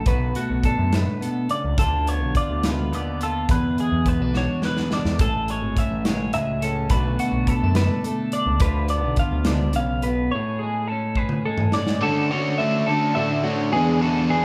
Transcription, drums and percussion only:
0.06 kick loud
0.06 closed hi-hat medium
0.35 closed hi-hat medium
0.64 kick medium
0.64 closed hi-hat medium
0.93 snare loud
0.93 closed hi-hat medium
1.22 closed hi-hat medium
1.49 closed hi-hat medium
1.78 kick loud
1.78 closed hi-hat medium
2.07 closed hi-hat medium
2.35 kick medium
2.35 closed hi-hat medium
2.63 snare loud
2.63 closed hi-hat medium
2.93 closed hi-hat medium
3.21 closed hi-hat medium
3.49 kick loud
3.49 closed hi-hat medium
3.78 closed hi-hat medium
4.06 kick medium
4.06 closed hi-hat medium
4.34 snare medium
4.62 snare medium
4.77 snare medium
4.91 snare medium
5.05 snare medium
5.19 kick loud
5.19 closed hi-hat medium
5.48 closed hi-hat medium
5.77 kick medium
5.77 closed hi-hat medium
6.05 snare loud
6.05 closed hi-hat medium
6.33 closed hi-hat medium
6.62 closed hi-hat medium
6.90 kick loud
6.90 closed hi-hat medium
7.19 closed hi-hat medium
7.47 kick medium
7.47 closed hi-hat medium
7.75 snare loud
7.75 closed hi-hat medium
8.04 closed hi-hat medium
8.32 closed hi-hat medium
8.60 kick loud
8.60 closed hi-hat medium
8.88 closed hi-hat medium
9.16 kick medium
9.16 closed hi-hat medium
9.45 snare loud
9.45 closed hi-hat medium
9.73 closed hi-hat medium
10.02 closed hi-hat medium
11.16 kick medium
11.29 high tom medium
11.58 mid tom medium
11.72 snare medium
11.87 snare medium

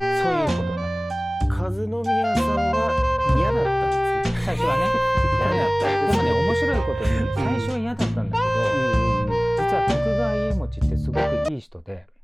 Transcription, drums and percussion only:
0.16 closed hi-hat medium
0.46 snare medium
0.46 closed hi-hat medium
1.10 closed hi-hat soft
1.40 kick medium
1.40 closed hi-hat medium
2.04 closed hi-hat medium
2.35 snare loud
2.35 closed hi-hat medium
2.97 kick medium
2.97 closed hi-hat soft
3.29 kick medium
3.29 closed hi-hat medium
3.91 closed hi-hat medium
4.23 snare medium
4.23 closed hi-hat medium
4.85 closed hi-hat medium
5.17 kick medium
5.17 closed hi-hat medium
5.80 closed hi-hat medium
6.11 snare medium
6.11 closed hi-hat medium
6.73 kick medium
6.73 closed hi-hat soft
7.05 kick medium
7.05 closed hi-hat medium
7.68 snare soft
7.68 closed hi-hat medium
7.99 snare medium
7.99 closed hi-hat medium
8.63 snare soft
8.63 closed hi-hat soft
8.93 kick medium
8.93 closed hi-hat medium
9.57 closed hi-hat medium
9.88 snare loud
9.88 closed hi-hat medium
10.50 kick medium
10.50 closed hi-hat medium
10.81 kick medium
10.81 closed hi-hat medium
11.44 closed hi-hat medium

